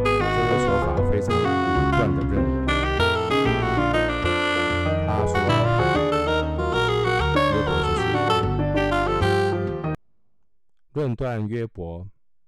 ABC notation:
X:1
M:4/4
L:1/8
Q:1/4=193
K:Eblyd
V:1 name="Tenor saxophone"
_A _G3 F z3 | _A _G3 F z3 | z D G B A _A G _G | F E D D4- D |
z2 _G =E F G _A =A | B _D F B _A _G B _d | c B A G ^F A z2 | G F A G2 z3 |]
V:2 name="Grand piano"
[_C,_C_c] [E,E_G]2 [C,Cc]2 [F,F_A] [C,Cc]2 | [B,,B,B] [_D,_Df]2 [D,DF]2 [D,DF]2 [C,Cc]- | [C,Cc] [E,EG]2 [A,,A,A]2 [^C,^CE] [A,,A,A]2 | [D,Dd] [F,FA]2 [F,FA]2 [F,FA]2 [E,Ee]- |
[E,Ee] [_A,_A_c]2 [D,Dd]2 [F,FA] [D,Dd]2 | [E,Ee]2 [_G,_GB] [G,GB]2 [G,GB]2 [D,Dd]- | [D,Dd] [^F,^FA]2 [F,FA] [D,Dd] [F,FA]2 [D,Dd] | [D,Dd]2 [F,FG] [F,FG]2 [F,FG]2 [E,Ee] |]
V:3 name="Upright bass" clef=bass
_A,,,3 _D,,3 _G,,2- | _G,,3 _D,,3 C,,2- | C,,3 F,,2 _C,, B,,,2- | B,,,3 F,,3 F,,2- |
F,,3 B,,,2 D,, E,,2- | E,,3 B,,,3 D,,2- | D,,3 A,,,3 G,,,2- | G,,,3 G,,3 E,,2 |]